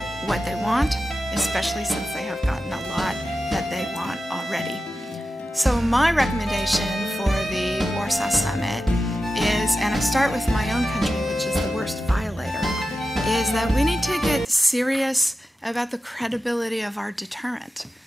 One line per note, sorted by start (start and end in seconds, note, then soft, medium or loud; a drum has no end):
0.00 0.20 A1 medium
0.00 0.23 F3 medium
0.00 1.09 C4 medium
0.00 0.79 A4 medium
0.00 0.28 E5 medium
0.28 0.74 A#1 medium
0.28 0.76 F3 medium
0.28 0.84 F5 medium
0.28 snare medium
0.28 closed hi-hat medium
0.56 0.79 A3 medium
0.82 1.99 C2 medium
0.82 1.30 C3 medium
0.82 1.12 G5 loud
0.82 kick loud
0.82 closed hi-hat medium
1.10 1.63 E4 soft
1.10 1.37 E5 medium
1.36 1.84 E3 medium
1.36 2.71 G4 medium
1.36 1.62 E5 loud
1.36 snare medium
1.36 closed hi-hat medium
1.63 2.74 E4 medium
1.63 1.91 F5 medium
1.90 2.38 E3 medium
1.90 2.19 G5 medium
1.90 snare medium
1.90 closed hi-hat medium
2.17 3.79 C4 medium
2.17 2.73 C5 medium
2.43 2.82 G1 medium
2.43 2.92 C3 medium
2.43 kick loud
2.43 closed hi-hat medium
2.71 2.84 F4 medium
2.71 3.24 E5 medium
2.84 2.97 G4 medium
2.97 3.43 D2 medium
2.97 3.46 E3 medium
2.97 3.11 F4 medium
2.97 snare medium
2.97 closed hi-hat medium
3.11 3.24 G4 soft
3.25 4.02 G4 medium
3.25 3.80 F5 loud
3.51 3.97 E2 medium
3.51 3.99 E3 medium
3.51 snare medium
3.51 closed hi-hat medium
3.78 5.39 C4 medium
3.78 4.04 E5 medium
4.04 4.53 C3 medium
4.04 5.08 E5 medium
4.32 4.85 E4 soft
4.58 5.07 E3 medium
4.58 5.63 G4 medium
4.86 5.63 E4 medium
5.11 5.60 E3 medium
5.39 5.63 C4 soft
5.65 6.82 F1 medium
5.65 6.14 F2 medium
5.65 kick loud
5.65 crash medium
5.94 6.46 C4 medium
6.19 6.68 F3 medium
6.19 7.24 A4 medium
6.19 snare medium
6.19 closed hi-hat medium
6.46 7.52 C4 medium
6.46 6.72 D#5 medium
6.73 7.21 F3 medium
6.73 7.25 D#5 medium
6.73 snare medium
6.73 closed hi-hat medium
7.00 7.24 A3 medium
7.26 7.65 C2 medium
7.26 7.75 F2 medium
7.26 7.53 D#5 medium
7.26 kick loud
7.26 closed hi-hat medium
7.53 8.05 C4 medium
7.53 8.05 D#5 medium
7.80 8.26 G1 medium
7.80 8.28 F3 medium
7.80 8.84 A4 medium
7.80 snare medium
7.80 closed hi-hat medium
8.06 8.87 C4 medium
8.06 8.59 F5 loud
8.33 8.79 A1 medium
8.33 8.60 G2 medium
8.33 snare medium
8.33 closed hi-hat medium
8.60 8.87 A2 medium
8.87 9.26 A#1 medium
8.87 9.36 A#2 medium
8.87 9.39 F3 medium
8.87 10.20 A#3 medium
8.87 9.13 D4 medium
8.87 9.40 F4 medium
8.87 kick loud
8.87 closed hi-hat medium
9.14 9.67 D4 medium
9.23 9.43 A5 medium
9.40 9.86 A1 medium
9.40 9.89 F3 medium
9.40 10.48 F4 medium
9.40 9.61 A#5 medium
9.40 snare medium
9.40 closed hi-hat medium
9.59 9.78 A5 medium
9.68 10.45 D4 medium
9.77 9.96 G5 medium
9.94 10.40 A#1 medium
9.94 10.43 F3 medium
9.94 10.13 A5 medium
9.94 snare medium
9.94 closed hi-hat medium
10.12 10.32 G5 medium
10.21 10.45 A#3 medium
10.31 10.50 F5 medium
10.48 10.87 C2 medium
10.48 10.96 C3 medium
10.48 11.00 E3 medium
10.48 12.06 C4 medium
10.48 10.74 E4 medium
10.48 11.01 G4 medium
10.48 10.66 A5 medium
10.48 kick loud
10.48 closed hi-hat medium
10.66 10.85 G5 medium
10.75 11.29 E4 medium
10.83 11.03 D5 medium
11.01 11.47 D2 medium
11.01 11.50 E3 medium
11.01 12.06 G4 medium
11.01 12.06 C5 loud
11.01 snare medium
11.01 closed hi-hat medium
11.30 12.06 E4 medium
11.55 12.01 E2 medium
11.55 11.82 D3 medium
11.55 snare medium
11.55 closed hi-hat medium
11.82 12.09 E3 medium
12.09 12.48 F2 medium
12.09 12.57 F2 medium
12.09 kick loud
12.09 closed hi-hat medium
12.37 12.90 C4 medium
12.45 12.65 A5 medium
12.62 13.08 D2 medium
12.62 13.11 F3 medium
12.62 13.67 A4 medium
12.62 12.83 C6 loud
12.62 snare medium
12.62 closed hi-hat medium
12.81 12.98 A5 medium
12.91 13.70 C4 medium
12.99 13.18 G5 medium
13.15 13.61 C2 medium
13.15 13.65 F3 medium
13.15 13.36 A5 loud
13.15 snare medium
13.15 closed hi-hat medium
13.34 13.54 G5 medium
13.44 13.67 A3 medium
13.53 13.70 F5 medium
13.70 14.08 A#1 medium
13.70 14.18 A#2 medium
13.70 13.90 A5 medium
13.70 kick loud
13.70 closed hi-hat medium
13.88 14.05 G5 medium
13.98 14.45 D4 medium
14.06 14.25 D5 medium
14.23 14.45 A1 medium
14.23 14.45 F3 medium
14.23 14.45 F4 medium
14.23 14.45 A#4 loud
14.23 snare medium
14.23 closed hi-hat medium